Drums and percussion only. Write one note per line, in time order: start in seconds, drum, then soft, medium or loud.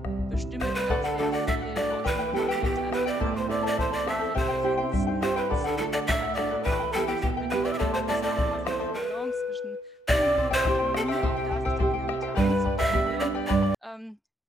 0.05 bombo rim soft
0.05 bombo low soft
0.19 bombo low medium
0.33 bombo low medium
0.61 bombo rim medium
0.61 bombo low medium
0.90 bombo low medium
1.48 bombo low medium
1.77 bombo rim medium
2.06 bombo low medium
2.63 bombo low medium
2.93 bombo rim medium
3.21 bombo low medium
3.79 bombo low medium
4.08 bombo rim medium
4.37 bombo low medium
4.93 bombo low medium
5.23 bombo rim medium
5.52 bombo low medium
6.09 bombo low medium
6.38 bombo rim medium
6.67 bombo low medium
7.23 bombo low medium
7.52 bombo rim soft
7.81 bombo low medium
8.38 bombo low medium
8.67 bombo rim medium
10.09 bombo low medium
10.37 bombo low medium
10.52 bombo low medium
10.65 bombo low medium
10.94 bombo rim medium
11.23 bombo low medium
11.51 bombo low soft
11.67 bombo low medium
11.80 bombo low medium
12.09 bombo rim medium
12.37 bombo low medium
12.66 bombo low medium
12.81 bombo low medium
12.95 bombo low medium
13.22 bombo rim soft
13.50 bombo low medium